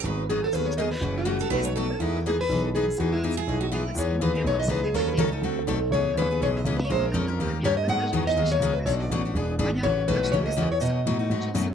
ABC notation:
X:1
M:4/4
L:1/16
Q:"Swing" 1/4=245
K:E
V:1 name="Steel-string acoustic guitar"
z4 G2 A2 B2 c2 d2 B2- | B2 F12 z2 | z4 G2 B4 A2 G4 | F2 E8 z6 |
c4 B4 c2 d2 B2 G2 | A2 B2 A8- A2 z2 | c4 B4 c2 d2- (3d2 B2 c2 | =c2 ^A8 z2 ^c2 d2 |
f6 d4 c4 B2 | c2 =d12 z2 | c4 B4 c2 d4 c2 | d12 z4 |]
V:2 name="Steel-string acoustic guitar"
B3 z12 z | z6 A2 B2 c2 A4 | E3 z12 z | z6 G4 F2 E4 |
z16 | z16 | z16 | z16 |
z16 | z16 | z16 | z16 |]
V:3 name="Steel-string acoustic guitar"
[D,F,B,DG]2 z2 [D,F,B,DG]2 z2 [D,F,B,DG]2 z2 [D,F,B,DG]2 z2 | [C,E,A,CF]2 z2 [C,E,A,CF]2 z2 [B,,F,A,DF]2 z2 [B,,F,A,DF]2 z2 | [E,B,DG]2 z2 [E,B,DG]2 z2 [E,B,DG]2 z2 [E,B,DG]2 z2 | [E,B,DG]2 z2 [E,B,DG]2 z2 [E,B,DG]2 z2 [E,B,DG]2 z2 |
[E,B,DG]2 z2 [E,B,DG]2 [B,DG]2 [E,B,DG]2 z2 [E,B,DG]2 z2 | [D,F,CDA]2 z2 [D,F,CDA]2 [CDA]2 [=D,A,=CFA]2 z2 [D,A,CFA]2 z2 | [C,E,B,CG]2 z2 [C,E,B,CG]2 [B,CG]2 [C,E,B,CG]2 z2 [C,E,B,CG]2 z2 | [^E,G,C^E^A]2 z2 [E,G,CEA]2 [CEA]2 [D,^A,C=GA]2 z2 [D,A,CGA]2 z2 |
[D,F,B,DG]2 z2 [D,F,B,DG]2 [B,DG]2 [D,F,B,DG]2 z2 [D,F,B,DG]2 z2 | [B,,F,A,=DF]2 z2 [B,,F,A,DF]2 [A,DF]2 [E,B,DG]2 z2 [E,B,DG]2 z2 | [C,E,A,CF]2 z2 [C,E,A,CF]2 [A,CF]2 [C,E,A,CF]2 z2 [C,E,A,CF]2 z2 | [B,,F,A,DF]2 z2 [B,,F,A,DF]2 [A,DF]2 [B,,F,A,DF]2 z2 [B,,F,A,DF]2 z2 |]
V:4 name="Grand piano" clef=bass
G,,,8 D,,8 | F,,,8 B,,,8 | E,,8 B,,,8 | E,,8 B,,,8 |
E,,4 D,,4 B,,,4 C,,4 | D,,4 C,,4 =D,,4 B,,,4 | C,,2 C,,2 D,,4 B,,,4 C,,4 | ^A,,,4 ^E,,4 D,,4 =G,,4 |
G,,4 E,,4 D,,4 C,,4 | B,,,4 A,,,4 E,,,4 G,,,4 | A,,,4 B,,,4 C,,4 E,,4 | B,,4 A,,4 G,,4 F,,4 |]